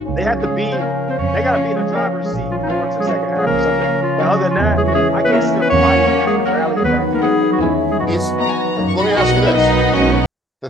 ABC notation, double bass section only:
X:1
M:3/4
L:1/8
Q:1/4=159
K:Db
V:1 name="Double bass section" clef=bass
D,,2 z4 | F,,2 z4 | B,,,2 z4 | D,,2 z4 |
[K:B] E,,2 z4 | E,,2 z4 | D,,2 z2 E,,2 | F,,2 z2 F,,2 |
B,,,2 B,,,2 B,,,2 |]